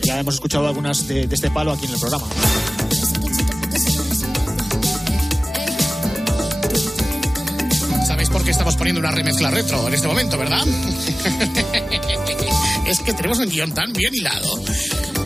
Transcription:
0.51 upright bass G1, steel-string acoustic guitar G3 A3 D4 G4 A4
1.13 upright bass D2
1.43 upright bass D2, steel-string acoustic guitar G3 A3 D4 G4 A4
2.36 upright bass G1, steel-string acoustic guitar G3 A3 D4 G4 A4
2.97 upright bass D2
3.28 upright bass D2, steel-string acoustic guitar G3 A3 D4 G4 A4
4.20 upright bass G1, steel-string acoustic guitar G3 D4 G4 A4, tambourine
4.24 steel-string acoustic guitar G5
4.66 tambourine
4.83 steel-string acoustic guitar G3 D4 G4 A4 F#5
5.12 upright bass D2, steel-string acoustic guitar G3 D4 G4 A4, tambourine
5.46 steel-string acoustic guitar E5
5.60 tambourine
5.74 steel-string acoustic guitar D4 G4 A4 D5
6.04 upright bass G1, steel-string acoustic guitar G3 D4 G4 A4, tambourine
6.09 steel-string acoustic guitar D5
6.51 tambourine
6.66 steel-string acoustic guitar G3 D4 G4 A4
6.98 upright bass D2, steel-string acoustic guitar G3 D4 G4 A4 B4, tambourine
7.43 tambourine
7.57 steel-string acoustic guitar D4 G4 A4
7.88 upright bass C2, steel-string acoustic guitar C3 E3 G3 C4 E4 C5 G5, tambourine
8.35 tambourine
8.48 steel-string acoustic guitar G3 C4 E4 C5 F#5
8.79 upright bass G2, steel-string acoustic guitar C3 E3 G3 C4 E4 C5, tambourine
9.15 steel-string acoustic guitar E5
9.26 tambourine
9.35 steel-string acoustic guitar E5
9.40 steel-string acoustic guitar G3 C4 E4 C5
9.45 steel-string acoustic guitar D5
9.71 upright bass A1, steel-string acoustic guitar A2 E3 G3 C4 E4 A4, tambourine
9.77 steel-string acoustic guitar D5
10.18 tambourine
10.33 steel-string acoustic guitar G3 C4 E4 A4
10.64 upright bass E2, steel-string acoustic guitar A2 E3 G3 C4 E4 A4 B4, tambourine
11.10 tambourine
11.25 steel-string acoustic guitar G3 C4 E4 A4
11.57 upright bass G1, steel-string acoustic guitar G3 D4 G4 A4 D5, tambourine
11.87 steel-string acoustic guitar D5
12.03 tambourine
12.18 steel-string acoustic guitar G3 D4 G4 A4
12.47 upright bass D2, steel-string acoustic guitar G4 A4 A5, tambourine
12.52 steel-string acoustic guitar G3 D4
12.95 tambourine
13.09 steel-string acoustic guitar A4 G5
13.13 steel-string acoustic guitar D4 G4

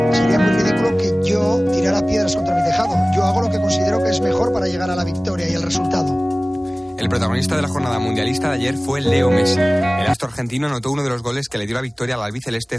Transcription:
Already playing: steel-string acoustic guitar A#2 D#3 A#3 D#4 F#4 A#4, accordion A#3 F#4 D#5, clean electric guitar C#4, shakuhachi F#5
0.13 clean electric guitar C#4, steel-string acoustic guitar D#4
0.38 steel-string acoustic guitar F#3, clean electric guitar D#4
0.65 clean electric guitar C#4, steel-string acoustic guitar D#4
0.89 steel-string acoustic guitar F#2, shakuhachi A#4
1.14 shakuhachi A#4
1.25 shakuhachi B4
1.41 steel-string acoustic guitar C#4
1.67 steel-string acoustic guitar F#4
1.91 shakuhachi D#5
2.42 shakuhachi F5
2.85 shakuhachi G#5
2.92 steel-string acoustic guitar F#2, shakuhachi F#5
3.44 steel-string acoustic guitar C#4, shakuhachi D#5 F5
3.70 steel-string acoustic guitar F#4
3.94 shakuhachi C#5
4.20 shakuhachi B4
4.97 steel-string acoustic guitar F#2
5.49 steel-string acoustic guitar C#4
5.75 steel-string acoustic guitar F#4
7.02 steel-string acoustic guitar F#2
7.53 steel-string acoustic guitar C#4
7.79 steel-string acoustic guitar F#4
9.05 steel-string acoustic guitar F#2 F#3 C#4 F#4, shakuhachi A#4
9.17 shakuhachi B4
9.30 steel-string acoustic guitar F#3, clean electric guitar C#4
9.56 steel-string acoustic guitar C#4, clean electric guitar D#4, shakuhachi D#5
9.82 clean electric guitar C#4, steel-string acoustic guitar F#4, shakuhachi F5
10.07 steel-string acoustic guitar C#3, shakuhachi F#5

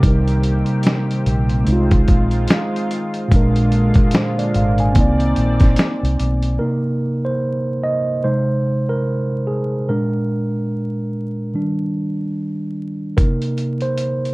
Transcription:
Already playing: analog synth pad A#3
0.00 fingered electric bass C2, tine electric piano C3 G3, analog synth pad D#3 C4, kick, closed hi-hat
0.04 tine electric piano D#4 A#4, analog synth pad G4
0.28 closed hi-hat
0.43 closed hi-hat
0.66 closed hi-hat
0.83 snare, closed hi-hat
1.11 closed hi-hat
1.26 fingered electric bass A#1, closed hi-hat
1.49 closed hi-hat
1.64 fingered electric bass C2, tine electric piano G#3 D#4, analog synth pad F4, closed hi-hat
1.68 analog synth pad D#3 G#3, tine electric piano F4
1.91 kick, closed hi-hat
2.08 fingered electric bass A#1, kick, closed hi-hat
2.31 closed hi-hat
2.48 snare, closed hi-hat
2.76 closed hi-hat
2.91 closed hi-hat
3.14 closed hi-hat
3.28 fingered electric bass A#1, tine electric piano A#2 G#3, analog synth pad D3, kick, closed hi-hat
3.32 analog synth pad G#3 A#3 F4, tine electric piano D4 A#4
3.56 closed hi-hat
3.72 closed hi-hat
3.94 kick, closed hi-hat
4.11 tine electric piano C5, snare, closed hi-hat
4.38 tine electric piano D5, closed hi-hat
4.54 fingered electric bass G#1, tine electric piano F5, closed hi-hat
4.78 tine electric piano G#5, closed hi-hat
4.93 fingered electric bass C2, analog synth pad D#3 C4 D5, tine electric piano A#3 C4, kick, closed hi-hat
4.98 tine electric piano D#4 D5
5.20 closed hi-hat
5.36 fingered electric bass A#1, closed hi-hat
5.60 kick, snare, closed hi-hat
5.76 snare, closed hi-hat
6.03 fingered electric bass C2, closed hi-hat
6.20 fingered electric bass B1, closed hi-hat
6.42 closed hi-hat
6.59 tine electric piano C3 A#3 D#4 A#4
7.25 tine electric piano C5
7.84 tine electric piano D#5
8.24 tine electric piano C3 G#3 D#4 C5
8.89 tine electric piano A#4
9.47 tine electric piano G#4
9.89 tine electric piano A#2 G#3 D4 A#4
11.54 tine electric piano D#3 G3 D4
13.17 tine electric piano C3 A#3 D#4 A#4, kick, closed hi-hat
13.42 closed hi-hat
13.58 closed hi-hat
13.81 tine electric piano C5, closed hi-hat
13.98 closed hi-hat
14.25 closed hi-hat

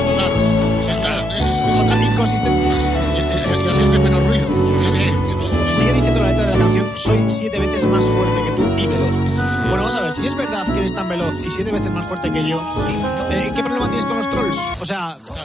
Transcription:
Already playing: grand piano E1 E2 E3 A3 C#4 A4, double bass E1, string section C#4 E4 A4, violin C#5
0.33 grand piano A1 A2 E3 A3 C#4, double bass A1, string section C#4 E4 A4
0.37 grand piano A4
0.88 violin E5
1.38 grand piano D2 D3 A3 B3 F#4, double bass D2, string section D4 F#4 B4, violin F#5
1.62 grand piano A1 A2 D3 A3 B3, double bass A1, string section D4 F#4 B4
1.66 grand piano F#4
1.91 violin A5
2.18 violin F#5
2.40 double bass D2, grand piano D2 D3 F#3 B3, string section D4 F#4 B4
2.45 grand piano F#4
2.95 violin E5
3.45 double bass F#1, grand piano F#2 C#3 F#3 A3 F#4, string section C#4 F#4 A4, violin D5
3.68 grand piano C#2 C#3 F#3 A3, double bass C#2, string section C#4 F#4 A4
3.73 grand piano F#4
3.97 violin C#5
4.47 double bass F#1, grand piano F#2 D3 F#3 A3 B3 F#4, string section B3 D4 A4, violin B4
5.00 violin B4
5.50 double bass E2, grand piano E2 D3 E3 G#3 B3 E4, string section D4 E4 G#4, violin D5
5.74 grand piano B1 B2 D3 G#3 B3, double bass B1, string section D4 E4 G#4
5.78 grand piano E4
6.03 violin E5
6.53 grand piano A1 A2 D3 F#3 A3 F#4, double bass A1, string section D4 F#4 A4, violin D5
7.05 double bass A1, grand piano A1 A2 C#3 G3 A3 E4, string section C#4 G4 A4, violin C#5
7.55 grand piano D2 D3 F#3 A3 F#4, double bass D2, string section D4 F#4 A4, violin D5
7.80 grand piano A1 A2 D3 F#3 A3 F#4, double bass A1, string section D4 F#4 A4, violin B4
8.57 double bass F#1, grand piano F#2 C#3 F#3 A#3, string section E4 F#4 A#4, violin A#4
8.61 grand piano E4
9.37 bandoneon B3
9.62 grand piano B1 B2 D3 F#3 B3 F#4, double bass B1, violin A#5
10.15 grand piano F#1 F#2 D3 F#3 B3 F#4, double bass F#1, bandoneon C#4
10.42 bandoneon D4
10.67 grand piano B1 B2 D3 F#3 B3 F#4, double bass B1, bandoneon E4
10.94 bandoneon E4
11.19 grand piano F#1 F#2 D3 F#3 B3 F#4, double bass F#1, bandoneon D4
11.45 double bass F#1, bandoneon F#4
11.52 grand piano F1
11.59 grand piano F#1
11.65 grand piano G1
11.72 grand piano G#1 G#2 C3 D#3 G#3 D#4, double bass G#1, bandoneon F4, violin G#5
12.23 grand piano D#1 D#2 C3 D#3 G#3 D#4, double bass D#2
12.50 bandoneon D#4
12.75 double bass G#1, grand piano G#1 G#2 C3 D#3 G#3 D#4, bandoneon D4
13.03 bandoneon C4
13.28 grand piano D#1 D#2 C3 D#3 G#3 D#4, double bass D#2
13.55 bandoneon C#4
13.78 grand piano G#1 G#2 C#3 F3 G#3 F4, double bass G#1, violin C#6
14.32 double bass G#1, grand piano G#1 G#2 C#3 F3 G#3 F4
14.57 bandoneon F4

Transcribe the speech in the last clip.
claro. Es, Claro. Eso es. Otra inconsistencia. Y, y- y así hace menos ruido. ¿eh? Sigue diciendo la letra de la canción, soy siete veces más fuerte que tú y veloz. Bueno, vamos a ver, si es verdad que eres tan veloz y siete veces más fuerte que yo, eh, ¿qué problema tienes con los trolls? O sea,